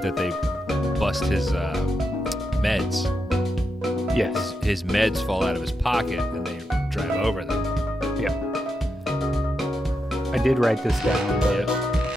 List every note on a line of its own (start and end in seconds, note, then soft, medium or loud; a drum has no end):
0.02 0.42 C#4 medium
0.02 0.42 F4 medium
0.02 0.42 G#4 medium
0.17 0.24 D#5 medium
0.17 cross-stick medium
0.17 closed hi-hat medium
0.25 0.31 D#5 medium
0.31 0.38 D#5 medium
0.31 closed hi-hat medium
0.39 0.65 F#2 medium
0.39 0.46 D#5 medium
0.39 kick loud
0.43 0.54 D#5 medium
0.43 closed hi-hat medium
0.55 0.62 D#5 medium
0.68 1.13 C#2 medium
0.68 0.76 A#3 medium
0.68 0.77 C#4 medium
0.68 0.77 F#4 medium
0.68 0.76 C#5 medium
0.68 cross-stick medium
0.68 closed hi-hat medium
0.77 0.83 C#5 medium
0.82 1.06 A#3 medium
0.82 1.06 C#4 soft
0.82 1.07 F#4 medium
0.82 0.91 C#5 medium
0.82 closed hi-hat soft
0.92 0.99 C#5 medium
0.92 kick medium
0.92 closed hi-hat medium
1.00 1.05 C#5 medium
1.07 1.14 C#5 medium
1.15 1.21 C#5 medium
1.20 1.66 C#2 medium
1.20 1.52 A#3 medium
1.20 1.53 C#4 medium
1.20 1.53 F#4 medium
1.20 1.30 C#5 medium
1.20 cross-stick medium
1.20 closed hi-hat medium
1.35 1.48 B4 medium
1.35 closed hi-hat medium
1.47 1.53 A#4 medium
1.47 kick loud
1.47 closed hi-hat medium
1.55 1.62 A#4 soft
1.63 1.68 A#4 medium
1.70 1.81 A#3 medium
1.70 1.82 C#4 medium
1.70 1.77 A#4 soft
1.74 1.98 F#1 medium
1.74 1.82 F#4 medium
1.74 cross-stick medium
1.74 closed hi-hat medium
1.78 1.84 A#4 medium
1.85 2.02 A#3 medium
1.85 2.02 C#4 medium
1.85 2.03 F#4 medium
1.85 1.93 A#4 soft
1.85 closed hi-hat soft
2.00 2.24 G#1 medium
2.00 2.24 E5 medium
2.00 kick medium
2.00 closed hi-hat medium
2.12 2.52 A#3 medium
2.12 2.52 C#4 medium
2.12 2.52 D#4 medium
2.26 2.50 A#1 medium
2.26 2.32 D#5 medium
2.26 cross-stick medium
2.26 closed hi-hat medium
2.33 2.40 D#5 soft
2.40 2.47 D#5 medium
2.40 closed hi-hat soft
2.49 2.74 B1 medium
2.49 2.55 D#5 soft
2.49 kick loud
2.49 closed hi-hat medium
2.56 2.63 D#5 medium
2.65 2.71 D#5 soft
2.77 3.23 F#2 medium
2.77 2.86 B3 medium
2.77 2.86 D#4 medium
2.77 2.87 F#4 medium
2.77 cross-stick medium
2.77 closed hi-hat medium
2.91 3.15 B3 medium
2.91 3.16 D#4 medium
2.91 3.16 F#4 medium
2.91 closed hi-hat soft
3.05 3.32 C#5 medium
3.05 kick medium
3.05 closed hi-hat medium
3.30 4.19 F#2 medium
3.30 3.62 B3 medium
3.30 3.63 D#4 medium
3.30 3.63 F#4 medium
3.30 3.80 B4 medium
3.30 cross-stick medium
3.30 closed hi-hat medium
3.45 closed hi-hat medium
3.58 kick loud
3.58 closed hi-hat soft
3.81 3.91 B3 medium
3.81 3.92 D#4 medium
3.81 3.92 F#4 medium
3.81 4.07 B4 medium
3.81 cross-stick medium
3.81 closed hi-hat medium
3.96 4.12 B3 medium
3.96 4.12 D#4 soft
3.96 4.13 F#4 medium
3.96 closed hi-hat soft
4.08 4.36 E5 medium
4.08 kick medium
4.08 closed hi-hat medium
4.23 4.62 B3 medium
4.23 4.62 D#4 medium
4.23 4.63 F#4 medium
4.35 4.84 D#5 medium
4.35 cross-stick medium
4.35 closed hi-hat medium
4.50 closed hi-hat soft
4.63 4.85 E2 medium
4.63 kick loud
4.63 closed hi-hat medium
4.88 5.32 B1 medium
4.88 4.96 B3 medium
4.88 4.97 E4 medium
4.88 4.97 G#4 medium
4.88 cross-stick medium
4.88 closed hi-hat medium
5.02 5.25 B3 medium
5.02 5.26 E4 medium
5.02 5.26 A#4 medium
5.02 closed hi-hat medium
5.15 5.39 C#5 medium
5.15 kick medium
5.15 closed hi-hat medium
5.40 6.29 B1 medium
5.40 5.72 B3 medium
5.40 5.72 E4 medium
5.40 5.73 F#4 medium
5.40 5.92 B4 medium
5.40 cross-stick medium
5.40 closed hi-hat medium
5.55 closed hi-hat medium
5.67 kick medium
5.67 closed hi-hat medium
5.93 6.01 B3 medium
5.93 6.01 E4 medium
5.93 6.02 G#4 medium
5.93 6.20 B4 medium
5.93 cross-stick medium
5.93 closed hi-hat medium
6.06 6.22 B3 medium
6.06 6.22 E4 medium
6.06 6.22 G#4 medium
6.06 closed hi-hat soft
6.18 6.56 D#5 medium
6.18 kick medium
6.18 closed hi-hat soft
6.32 6.71 B3 medium
6.32 6.72 E4 medium
6.32 6.72 G#4 medium
6.46 cross-stick medium
6.46 closed hi-hat medium
6.59 closed hi-hat soft
6.70 6.94 C#2 medium
6.70 7.12 F#5 medium
6.70 kick loud
6.70 closed hi-hat soft
6.97 7.42 G#1 medium
6.97 7.06 C#4 medium
6.97 7.06 D#4 medium
6.97 7.06 G#4 medium
6.97 cross-stick medium
6.97 closed hi-hat medium
7.10 7.35 C#4 medium
7.10 7.35 D#4 medium
7.10 7.35 A#4 medium
7.10 7.51 E5 medium
7.10 closed hi-hat soft
7.24 kick medium
7.24 closed hi-hat soft
7.49 8.38 G#1 medium
7.49 7.81 C#4 medium
7.49 7.82 D#4 medium
7.49 7.82 G#4 medium
7.49 7.55 D#5 medium
7.49 cross-stick medium
7.49 closed hi-hat medium
7.56 7.64 D#5 medium
7.64 7.70 D#5 medium
7.64 closed hi-hat medium
7.71 7.78 D#5 medium
7.77 7.86 D#5 medium
7.77 kick medium
7.77 closed hi-hat medium
7.87 7.94 D#5 medium
8.01 8.10 C#4 medium
8.01 8.11 D#4 medium
8.01 8.11 G#4 medium
8.01 8.29 C#5 medium
8.01 cross-stick medium
8.01 closed hi-hat medium
8.15 8.31 C#4 medium
8.15 8.31 D#4 medium
8.15 8.32 G#4 medium
8.15 closed hi-hat soft
8.27 8.55 E5 medium
8.27 kick medium
8.27 closed hi-hat soft
8.42 8.81 C#4 medium
8.42 8.81 D#4 medium
8.42 8.81 G#4 medium
8.54 8.68 D#5 medium
8.54 cross-stick medium
8.54 closed hi-hat medium
8.66 9.07 E5 medium
8.66 closed hi-hat soft
8.81 9.03 F#2 medium
8.81 kick medium
8.81 closed hi-hat medium
9.06 9.51 C#2 medium
9.06 9.15 C#4 medium
9.06 9.15 F#4 soft
9.06 9.16 A#4 medium
9.06 9.12 D#5 medium
9.06 cross-stick medium
9.06 closed hi-hat medium
9.13 9.20 D#5 medium
9.21 9.44 C#4 medium
9.21 9.44 F#4 medium
9.21 9.45 G#4 medium
9.21 9.28 D#5 medium
9.21 closed hi-hat medium
9.29 9.34 D#5 medium
9.33 9.43 D#5 medium
9.33 kick medium
9.33 closed hi-hat medium
9.44 9.52 D#5 medium
9.59 10.47 C#2 medium
9.59 9.91 C#4 medium
9.59 9.91 F#4 medium
9.59 9.92 A#4 medium
9.59 9.65 C#5 medium
9.59 cross-stick medium
9.59 closed hi-hat medium
9.66 9.73 C#5 soft
9.73 9.81 C#5 soft
9.73 closed hi-hat medium
9.82 9.88 C#5 soft
9.82 kick loud
9.82 closed hi-hat medium
9.89 9.95 C#5 soft
9.97 10.02 C#5 soft
10.03 10.10 C#5 soft
10.11 10.20 C#4 medium
10.11 10.20 F#4 medium
10.11 10.21 A#4 medium
10.11 10.18 C#5 soft
10.11 cross-stick medium
10.11 closed hi-hat medium
10.19 10.25 C#5 soft
10.25 10.40 C#4 medium
10.25 10.41 F#4 medium
10.25 10.32 C#5 soft
10.25 10.41 C#5 medium
10.25 closed hi-hat medium
10.34 10.37 C#5 medium
10.34 10.64 G#5 medium
10.34 closed hi-hat medium
10.38 10.40 C#5 medium
10.38 10.47 C#5 soft
10.38 kick medium
10.48 10.90 C#4 medium
10.48 10.90 F#4 medium
10.48 10.56 C#5 medium
10.53 10.91 G#4 medium
10.63 10.71 D#5 medium
10.63 10.69 F#5 medium
10.63 cross-stick medium
10.63 closed hi-hat medium
10.71 10.77 F#5 medium
10.77 10.85 F#5 medium
10.77 closed hi-hat medium
10.86 10.92 F#5 medium
10.86 kick loud
10.86 crash loud
10.90 11.01 B1 medium
10.90 11.00 F#5 medium
10.90 long guiro medium
11.01 11.14 B1 medium
11.01 11.19 D#4 medium
11.01 11.19 F#4 medium
11.01 11.19 B4 medium
11.01 11.08 F#5 medium
11.09 11.14 F#5 medium
11.15 11.23 F#5 medium
11.15 cross-stick medium
11.15 closed hi-hat medium
11.28 12.06 B1 medium
11.28 11.53 D#4 medium
11.28 11.53 F#4 medium
11.28 11.54 G#4 medium
11.28 11.41 D#5 medium
11.28 11.41 F#5 medium
11.28 closed hi-hat soft
11.41 11.67 B4 medium
11.41 11.66 D#5 medium
11.41 kick medium
11.41 closed hi-hat medium
11.41 short guiro medium
11.67 11.99 D#4 medium
11.67 12.00 F#4 medium
11.67 11.76 B4 medium
11.67 12.00 B4 medium
11.67 11.74 D#5 medium
11.67 closed hi-hat medium
11.67 short guiro medium
11.75 11.82 D#5 medium
11.82 11.89 D#5 medium
11.82 closed hi-hat medium
11.90 11.97 D#5 medium
11.90 closed hi-hat medium
11.94 12.04 D#5 medium
11.94 kick loud
11.94 long guiro medium
12.05 12.13 D#5 medium